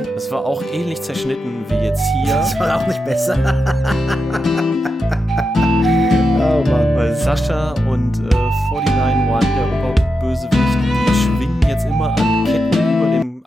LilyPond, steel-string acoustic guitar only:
\new Staff \with { instrumentName = "Steel-string acoustic guitar" } { \time 3/4 \key g \major \tempo 4 = 109 << { r4 <d g b g'>4 <d g b g'>4 | r2. | r4 <e g c' e'>4 <e g c' e'>8 <c' e'>8 | r4 <e a c' e'>4 <e a c' e'>8 <c' e'>8 |
r2. | r4 <d g b g'>4 <d g b g'>4 | r4 <d gis b e'>4 <d gis b e'>8 <b e'>8 | r4 <e a c' e'>8 <c' e'>8 <e a c' e'>4 | } \\ { g,2 r4 | g,4 a,4 b,4 | c2 r4 | a,2 r4 |
d4 b,4 a,4 | g,2 r4 | e,2 r4 | a,2 r4 | } >> }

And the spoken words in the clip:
Das war auch ähnlich zerschnitten wie jetzt hier. Das war auch nicht besser. oh Mann. Weil Sascha und äh, 49-1, der Oberbösewicht, die schwingen jetzt immer an Ketten über dem